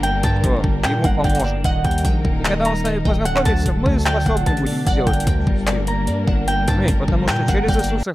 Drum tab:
HH |x-----------x-----------x-----------------------x-----------x-----------x--x--x--x--------------|x-----------x---x---x---x-----------------------x-----------x-----------x-----------------------|x-----------x-----------x-----------------------x-----------x-----x-----x-----x-----o-----------|x-----------x---x---x---x-----------------------x-----------x-----------x-----------------------|
CP |------------------------------------------------x-----------------------------------------------|------------------------------------------------x-----------------------------------------------|------x-----------------------------------------x-----------------------------------------------|------------------------------------------------x-----------------------------------------------|
BD |------------o-----------o-----------o-----------------------o-----------o-----------------------|o-----------o-----------o-----------o-----------------------------------------------o-----------|------------o-----------o-----------o-----------------------o-----------o-----------------------|o-----------o-----------o-----------o-----------------------------------------------o-----------|

HH |x-----------x-----------x-----------------------x-----------x-----------x--x--x--x--------------|
CP |------------------------------------------------x-----------------------------------------------|
BD |------------o-----------o-----------o-----------------------o-----------o-----------------------|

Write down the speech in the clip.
что ему поможет. И когда он с нами познакомится, мы способны будем сделать его счастливым. Аминь. Потому что через Иисуса